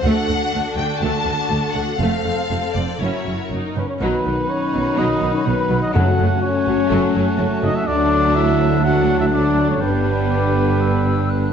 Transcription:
0.03 double bass section D2, cello section D2, viola section A3 D4, violin section F#4 A4 F#5
0.28 double bass section D2, cello section D2, viola section A3
0.53 cello section D2, double bass section D2, viola section A3
0.77 cello section D2, double bass section D2, viola section A3, violin section G5
0.99 cello section D2, double bass section D2, viola section A3, violin section A5
1.26 double bass section D2, cello section D2, viola section A3
1.50 cello section D2, double bass section D2, viola section A3
1.72 cello section D2, double bass section D2, viola section A3, violin section F#5
1.97 double bass section F1, cello section F2, viola section A3 C4, violin section A4 F5
2.24 double bass section F1, cello section F2, viola section A3
2.49 double bass section F1, cello section F2, viola section A3
2.73 double bass section F1, cello section F2, viola section A3, violin section D5
3.00 double bass section F#1, cello section F#2, viola section C#4 E4, violin section F#4 A#4 C#5
3.25 double bass section F#1, cello section F#2, viola section C#4
3.50 double bass section F#1, cello section F#2, viola section D#4
3.75 double bass section F#1, cello section F#2, french horn section B3, viola section C#4, trumpet B4
3.89 french horn section C#4, trumpet C#5
4.00 double bass section B1, cello section B2, trombone section D#3 F#3, viola section F#3, french horn section B3, clarinet D#4, violin section D#4, trumpet B4, oboe F#5, flute B5
4.25 double bass section B1, cello section B2, viola section F#3, violin section B3
4.48 french horn section C#4, trumpet C#5
4.73 double bass section B1, cello section B2, viola section F#3, violin section B3
4.96 double bass section B1, cello section B2, trombone section D#3 F#3, viola section F#3, violin section D#4, french horn section D#4, trumpet D#5
5.21 double bass section B1, cello section B2, viola section F#3, violin section B3
5.34 french horn section C#4, trumpet C#5
5.45 double bass section B1, cello section B2, trombone section D#3 F#3, viola section F#3, violin section B3, french horn section B3, trumpet B4
5.69 double bass section B1, cello section B2, viola section F#3, violin section B3
5.82 french horn section D#4, trumpet D#5
5.92 double bass section F#1, cello section F#2, timpani F#2, trombone section F#3 A3, viola section F#3, violin section A3, french horn section F#4, clarinet F#4, trumpet F#5, flute A5
5.96 violin section C#4
6.16 cello section F#2, viola section F#3, violin section A3
6.20 double bass section F#1
6.42 trombone section F#3 A3, french horn section C#4, trumpet C#5
6.65 double bass section F#1, cello section F#2, viola section F#3, violin section A3
6.87 violin section A3
6.91 double bass section F#1, cello section F#2, viola section F#3
7.13 double bass section F#1, cello section F#2, viola section F#3, violin section A3
7.36 double bass section F#1, cello section F#2, viola section F#3, violin section A3
7.62 double bass section F#1, cello section F#2, viola section F#3, violin section A3, french horn section D#4, trumpet D#5
7.75 french horn section E4, trumpet E5
7.85 cello section D2, double bass section D2, trombone section F#3 A3, viola section F#3, violin section A3 D4, french horn section D4, clarinet D4, trumpet D5, oboe F#5
8.35 french horn section E4, trumpet E5
8.83 viola section F#3, trombone section F#3 A3, violin section A3 D4, french horn section F#4, trumpet F#5
9.20 french horn section E4, trumpet E5
9.32 viola section F#3, trombone section F#3 A3, violin section A3 D4, french horn section D4, trumpet D5
9.69 french horn section C#4, trumpet C#5
9.80 double bass section G1, cello section G2, trombone section D3 G3, viola section G3, french horn section B3, violin section B3 D4, trumpet B4, oboe G5, flute B5
10.30 flute D6
10.80 flute E6
11.29 flute F#6

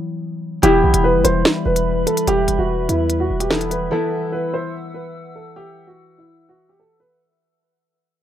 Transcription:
Already playing: harp E3 F#3 B3 E4
0.62 808-style bass E1, harp E3 G3 B3 E4, ambient pad G3 B4 E5 B5, grand piano G4, closed hi-hat
0.84 808-style bass B1
0.94 808-style bass E1, closed hi-hat
1.04 grand piano B4
1.14 808-style bass F#1
1.24 808-style bass E1, grand piano C5, closed hi-hat
1.45 snare
1.66 808-style bass E1, grand piano B4
1.76 closed hi-hat
2.07 grand piano A4, closed hi-hat
2.17 closed hi-hat
2.27 808-style bass E1, grand piano G4, closed hi-hat
2.48 808-style bass E1, closed hi-hat
2.58 808-style bass E1, grand piano F#4
2.89 808-style bass E2, grand piano E4, closed hi-hat
3.10 closed hi-hat
3.20 grand piano F#4
3.30 808-style bass E1
3.40 grand piano G4, closed hi-hat
3.50 harp E3 G3 B3 E4, grand piano A4, snare
3.61 closed hi-hat
3.70 grand piano B4, closed hi-hat
3.91 harp E3 B3 E4, grand piano A4, ambient pad F#5 E6
4.32 grand piano B4
4.54 grand piano C5
4.94 grand piano B4
5.36 grand piano A4
5.56 grand piano G4
5.87 grand piano F#4
6.18 grand piano E4
6.49 grand piano F#4
6.69 grand piano G4
6.80 grand piano A4
7.00 grand piano B4

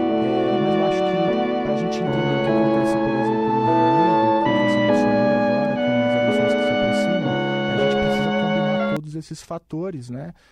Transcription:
Already playing: grand piano A2 A3 F#4 D5, cello B3, violin F#4 D5
0.09 grand piano A3 F#4 D5, cello A3
0.49 cello G#3
0.88 cello F#3
1.27 grand piano A3 F#4 D5, cello B3
1.68 cello A3
2.07 grand piano C#2, violin C#5 F#5
2.46 grand piano A3 E4 E5, violin G#5
3.25 violin A4 A5
3.66 grand piano A3 E4 E5, violin B4
4.07 violin C#5
4.45 grand piano B1, cello G#3, violin D5 B5
4.88 grand piano B3 G#4 D5, violin G#5
5.78 cello B3, violin D5 F#5
6.28 cello A3, grand piano B3 G#4 D5
6.74 cello G#3
7.25 grand piano C#2, cello G#3, violin C#5 F#5
7.77 grand piano G#3 G#4 C#5
8.80 violin F5

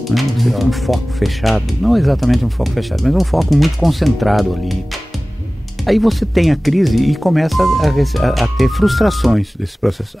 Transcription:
Already playing: grand piano D#3 A#3 F#4
0.07 closed hi-hat
0.18 clap
0.28 closed hi-hat
0.39 open hi-hat
0.58 808-style bass A#1, grand piano C#3 A#3, kick, closed hi-hat
0.65 grand piano C4
0.83 808-style bass F2
0.93 808-style bass A#1, kick, closed hi-hat
1.26 808-style bass A#1, kick, closed hi-hat
1.47 clap, closed hi-hat
1.69 808-style bass A#1, kick, closed hi-hat
1.90 808-style bass C#3
2.01 808-style bass A#1
2.12 808-style bass A#1
2.23 closed hi-hat
2.34 808-style bass A#1, kick, closed hi-hat
2.55 808-style bass C2
2.66 808-style bass A#2, kick, closed hi-hat
2.88 808-style bass C#2
2.98 808-style bass A#1, closed hi-hat
3.20 closed hi-hat
3.31 808-style bass C#3
3.42 808-style bass A#1, kick, closed hi-hat
3.52 closed hi-hat
3.63 clap
3.74 closed hi-hat
3.85 808-style bass A#2, open hi-hat
3.96 808-style bass A#1
4.03 808-style bass D#1, grand piano D#3 A#3, kick, closed hi-hat
4.10 grand piano F#4
4.28 808-style bass D#1
4.39 808-style bass D#1, kick, closed hi-hat
4.71 808-style bass D#1, kick, closed hi-hat
4.93 clap, closed hi-hat
5.14 808-style bass D#1, kick, closed hi-hat
5.36 808-style bass A#2
5.47 808-style bass D#1
5.57 808-style bass D#1
5.68 closed hi-hat
5.79 808-style bass D#1, kick, closed hi-hat
6.11 808-style bass A#1, kick, closed hi-hat
6.33 808-style bass F#2
6.44 808-style bass D#1, closed hi-hat
6.65 closed hi-hat
6.85 808-style bass D#1, grand piano D#3 A#3 F#4, kick, closed hi-hat
6.98 closed hi-hat
7.52 808-style bass A#1, flute C6, kick, closed hi-hat, crash
7.73 808-style bass F2
7.84 808-style bass A#1, flute A#5, kick, closed hi-hat
8.16 808-style bass A#1, flute D#6, kick, closed hi-hat
8.38 flute C#6, clap, closed hi-hat
8.59 808-style bass A#1, kick, closed hi-hat
8.69 flute D#6
8.81 808-style bass C#3, flute F6
8.92 808-style bass A#1
9.03 808-style bass A#1, flute D#6
9.14 closed hi-hat
9.24 808-style bass A#1, flute C#6, kick, closed hi-hat

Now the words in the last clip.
Né? Você uhum. tinha um foco fechado, não exatamente um foco fechado, mas um foco muito concentrado ali e tal. Aí você tem a crise e começa a, a, a ter frustrações desse processo.